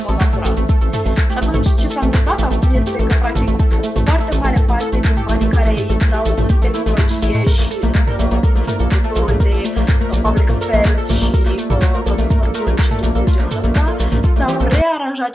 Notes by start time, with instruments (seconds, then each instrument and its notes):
Already playing: analog synth pad A3 E4 A4 C5
0.08 analog synth bass A1, analog synth lead A3, synth arpeggio sound A4, closed hi-hat, shekere
0.20 synth arpeggio sound A3, analog synth lead A3, kick, clap, closed hi-hat, shekere
0.32 synth arpeggio sound A3, analog synth lead A4, closed hi-hat, mid tom, shekere
0.45 analog synth bass A1, analog synth lead A3, synth arpeggio sound A4, open hi-hat, shekere
0.57 analog synth bass A1, synth arpeggio sound A3, analog synth lead A3, closed hi-hat, shekere
0.69 synth arpeggio sound A3, analog synth lead A4, kick, closed hi-hat, shekere
0.81 analog synth bass A1, analog synth lead A3, synth arpeggio sound A4, closed hi-hat, shekere
0.93 synth arpeggio sound A3, analog synth lead A4, mid tom, open hi-hat, shekere
0.99 closed hi-hat
1.06 analog synth bass A1, synth arpeggio sound A3, analog synth lead A3, closed hi-hat, shekere
1.17 analog synth lead A3, synth arpeggio sound A4, kick, clap, closed hi-hat, shekere
1.30 synth arpeggio sound A3, analog synth lead G4, closed hi-hat, shekere
1.42 analog synth bass A1, synth arpeggio sound A3, analog synth lead A3, open hi-hat, shekere
1.54 analog synth bass A1, analog synth lead A3, synth arpeggio sound A4, closed hi-hat, mid tom, shekere
1.66 synth arpeggio sound A3, analog synth lead G4, kick, closed hi-hat, shekere
1.78 analog synth bass A1, synth arpeggio sound A3, analog synth lead A3, closed hi-hat, shekere
1.90 synth arpeggio sound A4, open hi-hat, shekere
2.02 analog synth bass A1, synth arpeggio sound A3, analog synth lead A3, closed hi-hat, shekere
2.14 synth arpeggio sound A3, analog synth lead A3, kick, clap, closed hi-hat, mid tom, shekere
2.26 analog synth lead G4, synth arpeggio sound A4, closed hi-hat, shekere
2.39 analog synth bass A1, analog synth lead A3, synth arpeggio sound A3, open hi-hat, shekere
2.51 analog synth bass A1, analog synth lead A3, synth arpeggio sound A3, closed hi-hat, shekere
2.62 analog synth lead G4, synth arpeggio sound A4, kick, closed hi-hat, shekere
2.75 analog synth bass A1, synth arpeggio sound A3, analog synth lead A3, closed hi-hat, mid tom, shekere
2.86 synth arpeggio sound A3, analog synth lead G4, open hi-hat, shekere
2.93 closed hi-hat
2.99 analog synth bass A1, analog synth lead A3, synth arpeggio sound A4, closed hi-hat, shekere
3.11 analog synth lead A3, synth arpeggio sound A3, kick, clap, closed hi-hat, shekere
3.23 synth arpeggio sound A3, analog synth lead E4, closed hi-hat, shekere
3.35 analog synth bass A1, analog synth lead A3, synth arpeggio sound A4, mid tom, open hi-hat, shekere
3.47 analog synth bass A1, analog synth lead A3, synth arpeggio sound A3, closed hi-hat, shekere
3.59 synth arpeggio sound A3, analog synth lead A4, kick, closed hi-hat, shekere
3.72 analog synth bass A1, analog synth lead A3, synth arpeggio sound A4, clap, closed hi-hat, shekere
3.83 synth arpeggio sound A3, open hi-hat, shekere
3.96 analog synth bass A1, synth arpeggio sound A3, analog synth lead A3, closed hi-hat, mid tom, shekere
4.08 analog synth lead A3, synth arpeggio sound A4, kick, clap, closed hi-hat, shekere
4.20 synth arpeggio sound A3, analog synth lead A4, closed hi-hat, shekere
4.32 analog synth bass A1, analog synth lead A3, synth arpeggio sound A3, open hi-hat, shekere
4.44 analog synth bass A1, analog synth lead A3, synth arpeggio sound A4, closed hi-hat, shekere
4.56 synth arpeggio sound A3, analog synth lead A4, kick, closed hi-hat, mid tom, shekere
4.68 analog synth bass A1, analog synth lead A3, synth arpeggio sound A3, closed hi-hat, shekere
4.80 analog synth lead A4, synth arpeggio sound A4, open hi-hat, shekere
4.87 closed hi-hat
4.92 analog synth bass A1, analog synth lead A3, synth arpeggio sound A3, closed hi-hat, shekere
5.05 analog synth lead A3, synth arpeggio sound A3, kick, clap, closed hi-hat, shekere
5.17 analog synth lead G4, synth arpeggio sound A4, closed hi-hat, mid tom, shekere
5.29 analog synth bass A1, analog synth lead A3, synth arpeggio sound A3, open hi-hat, shekere
5.41 analog synth bass A1, synth arpeggio sound A3, analog synth lead A3, closed hi-hat, shekere
5.53 analog synth lead G4, synth arpeggio sound A4, kick, closed hi-hat, shekere
5.65 analog synth bass A1, synth arpeggio sound A3, analog synth lead A3, clap, closed hi-hat, shekere
5.77 synth arpeggio sound A3, mid tom, open hi-hat, shekere
5.89 analog synth bass A1, analog synth lead A3, synth arpeggio sound A4, closed hi-hat, shekere
6.01 analog synth lead A3, synth arpeggio sound A3, kick, clap, closed hi-hat, shekere
6.14 synth arpeggio sound A3, analog synth lead G4, closed hi-hat, shekere
6.25 analog synth bass A1, analog synth lead A3, synth arpeggio sound A4, open hi-hat, shekere
6.37 analog synth bass A1, analog synth lead A3, synth arpeggio sound A3, closed hi-hat, mid tom, shekere
6.49 synth arpeggio sound A3, analog synth lead G4, kick, closed hi-hat, shekere
6.62 analog synth bass A1, analog synth lead A3, synth arpeggio sound A4, closed hi-hat, shekere
6.74 synth arpeggio sound A3, analog synth lead E4, open hi-hat, shekere
6.80 closed hi-hat
6.86 analog synth bass A1, synth arpeggio sound A3, analog synth lead A3, closed hi-hat, shekere
6.98 analog synth lead A3, synth arpeggio sound E4, kick, clap, closed hi-hat, mid tom, shekere
7.10 synth arpeggio sound A3, analog synth lead E4, closed hi-hat, shekere
7.22 analog synth bass A1, analog synth lead A3, synth arpeggio sound E4, open hi-hat, shekere
7.34 analog synth bass A2, analog synth lead A3, closed hi-hat, shekere
7.46 synth arpeggio sound A3, analog synth pad A#3 F4 C5 D5, analog synth lead A#4, kick, closed hi-hat, mid tom, shekere
7.59 analog synth bass A#1, synth arpeggio sound A3, analog synth lead A#3, clap, closed hi-hat, shekere
7.70 synth arpeggio sound A4, open hi-hat, shekere
7.82 analog synth bass A#1, synth arpeggio sound A3, analog synth lead A#3, closed hi-hat, shekere
7.95 synth arpeggio sound A3, analog synth lead A#3, kick, clap, closed hi-hat, shekere
8.07 synth arpeggio sound A4, analog synth lead A#4, closed hi-hat, mid tom, shekere
8.19 analog synth bass A#1, synth arpeggio sound A3, analog synth lead A#3, open hi-hat, shekere
8.31 analog synth bass A#1, synth arpeggio sound A3, analog synth lead A#3, closed hi-hat, shekere
8.43 synth arpeggio sound A4, analog synth lead A#4, kick, closed hi-hat, shekere
8.56 analog synth bass A#1, synth arpeggio sound A3, analog synth lead A#3, closed hi-hat, shekere
8.67 synth arpeggio sound A3, analog synth lead A#4, mid tom, open hi-hat, shekere
8.74 closed hi-hat
8.79 analog synth bass A#1, analog synth lead A#3, synth arpeggio sound A4, closed hi-hat, shekere
8.91 synth arpeggio sound A3, analog synth lead A#3, kick, clap, closed hi-hat, shekere
9.04 synth arpeggio sound A3, analog synth lead A4, closed hi-hat, shekere
9.16 analog synth bass A#1, analog synth lead A#3, synth arpeggio sound A4, open hi-hat, shekere
9.28 analog synth bass A#1, synth arpeggio sound A3, analog synth lead A#3, closed hi-hat, mid tom, shekere
9.40 synth arpeggio sound A3, analog synth lead A#4, kick, closed hi-hat, shekere
9.51 analog synth bass A#1, analog synth lead A#3, synth arpeggio sound A4, closed hi-hat, shekere
9.64 synth arpeggio sound A3, open hi-hat, shekere
9.77 analog synth bass A#1, synth arpeggio sound A3, analog synth lead A#3, closed hi-hat, shekere
9.88 analog synth lead A#3, synth arpeggio sound A4, kick, clap, closed hi-hat, mid tom, shekere
10.01 synth arpeggio sound A3, analog synth lead A#4, closed hi-hat, shekere
10.13 analog synth bass A#1, synth arpeggio sound A3, analog synth lead A#3, open hi-hat, shekere
10.25 analog synth bass A#1, analog synth lead A#3, synth arpeggio sound A4, closed hi-hat, shekere
10.37 synth arpeggio sound A3, analog synth lead A#4, kick, closed hi-hat, shekere
10.49 analog synth bass A#1, synth arpeggio sound A3, analog synth lead A#3, closed hi-hat, mid tom, shekere
10.61 synth arpeggio sound A4, analog synth lead A#4, open hi-hat, shekere
10.67 closed hi-hat
10.73 analog synth bass A#1, synth arpeggio sound A3, analog synth lead A#3, closed hi-hat, shekere
10.85 synth arpeggio sound A3, analog synth lead A#3, kick, clap, closed hi-hat, shekere
10.97 analog synth lead A4, synth arpeggio sound A4, closed hi-hat, shekere
11.09 analog synth bass A#1, synth arpeggio sound A3, analog synth lead A#3, mid tom, open hi-hat, shekere
11.22 analog synth bass A#1, synth arpeggio sound A3, analog synth lead A#3, closed hi-hat, shekere
11.34 synth arpeggio sound A4, analog synth pad A#4, analog synth lead A#4, kick, closed hi-hat, shekere
11.46 analog synth bass A#1, synth arpeggio sound A3, analog synth lead A#3, clap, closed hi-hat, shekere
11.58 synth arpeggio sound A3, open hi-hat, shekere
11.70 analog synth bass A#1, analog synth lead A#3, synth arpeggio sound A4, closed hi-hat, mid tom, shekere
11.82 synth arpeggio sound A3, analog synth lead A#3, kick, clap, closed hi-hat, shekere
11.94 synth arpeggio sound A3, analog synth lead A#4, closed hi-hat, shekere
12.06 analog synth bass A#1, analog synth lead A#3, synth arpeggio sound A4, open hi-hat, shekere
12.18 analog synth bass A#1, synth arpeggio sound A3, analog synth lead A#3, closed hi-hat, shekere
12.30 synth arpeggio sound A3, analog synth lead A#4, kick, closed hi-hat, mid tom, shekere
12.43 analog synth bass A#1, analog synth lead A#3, synth arpeggio sound A4, closed hi-hat, shekere
12.54 synth arpeggio sound A3, analog synth lead A#4, open hi-hat, shekere
12.61 closed hi-hat
12.67 analog synth bass A#1, synth arpeggio sound A3, analog synth lead A#3, closed hi-hat, shekere
12.79 analog synth lead A#3, synth arpeggio sound A4, kick, clap, closed hi-hat, shekere
12.91 synth arpeggio sound A3, analog synth lead A4, closed hi-hat, mid tom, shekere
13.03 analog synth bass A#1, synth arpeggio sound A3, analog synth lead A#3, open hi-hat, shekere
13.15 analog synth bass A#1, analog synth lead A#3, synth arpeggio sound A4, closed hi-hat, shekere
13.27 synth arpeggio sound A3, analog synth lead F4, kick, closed hi-hat, shekere
13.39 analog synth bass A#1, synth arpeggio sound A3, analog synth lead A#3, clap, closed hi-hat, shekere
13.51 synth arpeggio sound A4, mid tom, open hi-hat, shekere
13.64 analog synth bass A#1, synth arpeggio sound A3, analog synth lead A#3, closed hi-hat, shekere
13.76 synth arpeggio sound A3, analog synth lead A#3, kick, clap, closed hi-hat, shekere
13.88 analog synth lead F4, synth arpeggio sound A4, closed hi-hat, shekere
14.00 analog synth bass A#1, synth arpeggio sound A3, analog synth lead A#3, open hi-hat, shekere
14.12 analog synth bass A#1, synth arpeggio sound A3, analog synth lead A#3, closed hi-hat, mid tom, shekere
14.23 analog synth lead F4, synth arpeggio sound A4, kick, closed hi-hat, shekere
14.36 analog synth bass A#1, synth arpeggio sound A3, analog synth lead A#3, closed hi-hat, shekere
14.48 synth arpeggio sound E3, analog synth lead G4, open hi-hat, shekere
14.54 closed hi-hat
14.60 analog synth bass A#1, analog synth lead A#3, synth arpeggio sound A4, closed hi-hat, shekere
14.72 synth arpeggio sound A3, analog synth lead A#3, kick, clap, closed hi-hat, mid tom, shekere